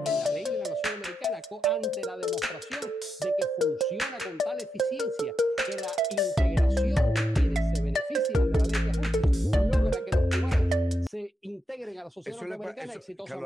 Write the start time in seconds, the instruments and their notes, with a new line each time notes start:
0.06 synth pluck E5, closed hi-hat, crash
0.26 synth pluck D5, closed hi-hat
0.45 synth pluck C5, closed hi-hat
0.65 synth pluck D5, closed hi-hat
0.85 clap, closed hi-hat
1.04 clap, closed hi-hat
1.24 synth pluck E5, closed hi-hat
1.44 closed hi-hat
1.64 synth pluck D5, closed hi-hat
1.83 synth pluck C5, closed hi-hat
1.93 closed hi-hat
2.03 synth pluck A#4, closed hi-hat
2.23 synth pluck A4, closed hi-hat
2.28 closed hi-hat
2.33 closed hi-hat
2.38 closed hi-hat
2.43 clap, closed hi-hat
2.62 closed hi-hat
2.72 clap
2.82 synth pluck A4, closed hi-hat
3.02 open hi-hat
3.22 synth pluck D5, closed hi-hat
3.41 synth pluck C5, closed hi-hat
3.61 synth pluck A#4, closed hi-hat
3.81 synth pluck C5, closed hi-hat
4.01 clap, closed hi-hat
4.20 clap, closed hi-hat
4.40 synth pluck D5, closed hi-hat
4.60 closed hi-hat
4.80 synth pluck C5, closed hi-hat
4.99 synth pluck A#4, closed hi-hat
5.19 synth pluck A4, closed hi-hat
5.39 synth pluck A#4, closed hi-hat
5.58 synth pluck C5, clap, closed hi-hat
5.65 closed hi-hat
5.72 closed hi-hat
5.78 synth pluck D5, closed hi-hat
5.83 closed hi-hat
5.88 closed hi-hat
5.93 closed hi-hat
5.98 synth pluck E5, closed hi-hat
6.05 closed hi-hat
6.11 closed hi-hat
6.17 synth pluck D5, open hi-hat
6.37 808-style bass A1, synth pluck E5, kick, closed hi-hat
6.57 808-style bass C2, synth pluck D5, kick, closed hi-hat
6.77 synth pluck C5, closed hi-hat
6.97 808-style bass A2, synth pluck D5, kick, closed hi-hat
7.16 clap, closed hi-hat
7.36 808-style bass A1, kick, clap, closed hi-hat
7.56 synth pluck E5, closed hi-hat
7.75 closed hi-hat
7.95 synth pluck D5, closed hi-hat
8.15 synth pluck C5, closed hi-hat
8.25 closed hi-hat
8.35 808-style bass A1, synth pluck A#4, kick, closed hi-hat
8.54 808-style bass A1, synth pluck A4, kick, closed hi-hat
8.59 closed hi-hat
8.64 closed hi-hat
8.69 closed hi-hat
8.74 clap, closed hi-hat
8.94 closed hi-hat
9.04 clap
9.14 synth pluck A4, closed hi-hat
9.24 808-style bass A1, kick
9.33 open hi-hat
9.43 808-style bass A2
9.53 808-style bass F1, synth pluck D5, kick, closed hi-hat
9.73 808-style bass F1, synth pluck C5, kick, closed hi-hat
9.92 synth pluck A#4, closed hi-hat
10.12 808-style bass F2, synth pluck C5, kick, closed hi-hat
10.32 clap, closed hi-hat
10.51 808-style bass F2, kick, clap, closed hi-hat
10.71 synth pluck D5, closed hi-hat
10.91 closed hi-hat